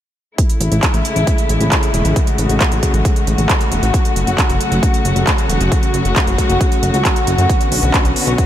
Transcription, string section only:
0.38 3.90 C#3 medium
0.38 3.90 G#3 medium
0.38 7.46 A3 medium
0.38 2.14 E4 medium
2.16 8.46 F#4 medium
3.94 7.46 C#3 medium
3.94 7.46 F#3 medium
7.49 8.46 D3 medium
7.49 8.46 B3 medium
7.49 8.46 C#4 medium

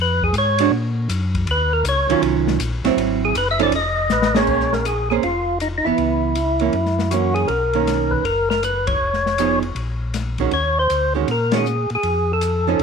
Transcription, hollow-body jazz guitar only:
0.60 0.72 G#3 medium
0.60 0.72 D4 medium
0.60 0.72 F#4 medium
2.10 2.58 D#3 medium
2.10 2.58 F#3 medium
2.10 2.58 C#4 medium
2.10 2.58 F4 medium
2.85 3.32 F#3 medium
2.85 3.33 C4 medium
2.85 3.33 E4 medium
3.59 3.71 F3 medium
3.59 3.71 C#4 medium
3.59 3.72 D#4 medium
3.59 3.72 A4 medium
4.35 4.83 A#3 medium
4.35 4.83 C#4 medium
4.35 4.83 G#4 medium
5.11 5.22 A#3 medium
5.11 5.23 C#4 medium
5.11 5.23 G#4 medium
5.11 5.23 C5 medium
5.86 6.34 E3 medium
5.86 6.34 B3 medium
6.61 6.73 E3 medium
6.61 6.73 A#3 medium
6.61 6.73 C#4 medium
7.11 7.49 E3 soft
7.11 7.50 A#3 medium
7.11 7.50 C#4 medium
7.75 8.23 D#3 medium
7.75 8.23 A#3 medium
7.75 8.23 C#4 medium
9.39 9.61 F3 medium
9.39 9.61 B3 medium
9.39 9.62 D#4 medium
9.39 9.62 G#4 medium
10.40 10.51 D#3 soft
10.40 10.51 G#3 medium
10.40 10.52 C#4 medium
10.40 10.52 F#4 medium
11.15 11.27 D#3 soft
11.15 11.27 G#3 medium
11.15 11.27 C#4 medium
11.15 11.28 F#4 soft
11.52 11.65 D#3 soft
11.52 11.65 G#3 medium
11.52 11.65 C#4 medium
11.52 11.65 F#4 medium
12.67 12.79 F3 medium
12.67 12.79 C#4 medium
12.67 12.80 D#4 medium
12.67 12.80 A4 medium

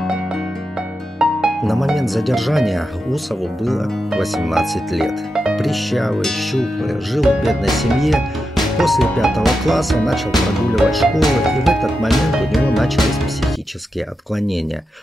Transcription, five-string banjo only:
0.10 0.30 F#5 medium
0.31 0.76 F#5 medium
0.77 1.21 F#5 medium
1.21 1.43 A#5 medium
1.44 1.89 G#5 medium
1.89 2.33 F#5 medium
2.34 2.54 F5 medium
2.56 3.41 D#5 medium
4.12 4.33 D#5 medium
4.34 4.55 F#5 medium
4.57 5.00 G#5 medium
5.01 5.35 F#5 medium
5.35 5.45 F5 medium
5.46 6.75 D#5 medium
7.25 7.47 C#5 medium
7.47 7.68 F5 medium
7.69 7.90 F#5 medium
7.91 8.13 F#5 medium
8.14 8.80 G#5 medium
8.80 9.24 A#5 medium
9.24 9.46 G#5 medium
9.47 9.67 F#5 medium
9.69 10.14 F5 medium
10.13 10.54 F#5 medium
10.80 11.02 C#5 medium
11.02 11.24 F5 medium
11.24 11.45 F#5 medium
11.46 11.67 F#5 medium
11.67 12.29 G#5 loud
12.34 13.56 D#5 medium

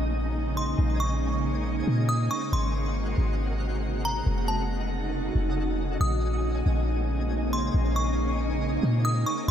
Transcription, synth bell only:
0.57 0.78 C6 medium
1.00 1.62 C#6 medium
2.09 2.30 D#6 medium
2.31 2.51 C#6 medium
2.53 2.94 C6 loud
4.05 4.26 A#5 loud
4.48 5.10 A5 medium
6.01 6.42 D#6 medium
7.53 7.74 C6 medium
7.96 8.57 C#6 medium
9.05 9.25 D#6 medium
9.26 9.47 C#6 medium

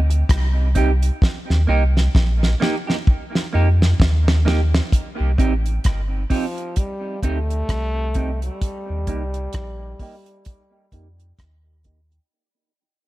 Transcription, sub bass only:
0.00 0.24 D2 medium
0.30 1.10 C2 medium
1.50 1.66 D#2 loud
1.69 2.09 C2 medium
2.16 2.55 A#1 loud
3.55 3.94 F2 loud
4.00 4.80 D#2 loud
5.20 5.36 C2 loud
5.39 5.79 A1 medium
5.86 6.25 G1 medium
7.23 7.63 D2 medium
7.69 8.50 C2 medium
8.90 9.06 D#2 medium
9.08 9.48 C2 medium
9.55 9.95 A#1 medium
10.93 11.33 F2 medium
11.39 12.19 D#2 medium

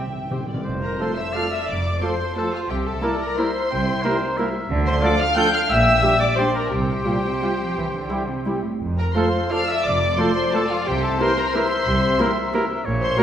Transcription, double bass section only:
0.65 0.94 F1 medium
1.68 1.97 F1 medium
2.69 2.97 C2 medium
3.71 3.98 C2 medium
4.70 4.97 D2 medium
5.70 5.97 A#1 medium
6.72 7.00 C2 medium
7.76 8.04 C2 medium
8.81 9.10 F1 medium
9.85 10.13 F1 medium
10.87 11.15 C2 medium
11.86 12.14 C2 medium
12.85 13.12 A#1 medium

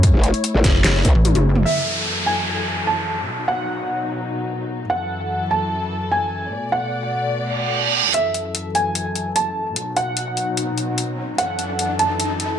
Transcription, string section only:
0.00 1.62 A3 medium
0.00 1.62 E4 medium
0.00 1.64 C#5 medium
1.65 3.26 F#2 medium
1.65 3.26 E3 medium
1.65 3.26 A4 medium
3.28 4.88 B2 medium
3.28 4.88 F#3 medium
3.28 4.88 D#4 medium
4.90 6.50 F#2 medium
4.90 6.50 E3 medium
4.90 6.50 A4 medium
6.52 8.12 B2 medium
6.52 8.12 A3 medium
6.52 8.12 D5 medium
8.14 9.75 F#2 medium
8.14 9.75 E3 medium
8.14 9.75 A4 medium
9.76 11.37 B2 medium
9.76 11.37 F#3 medium
9.76 11.37 D#4 medium
11.38 12.59 F#2 medium
11.38 12.59 E3 medium
11.38 12.59 A4 medium

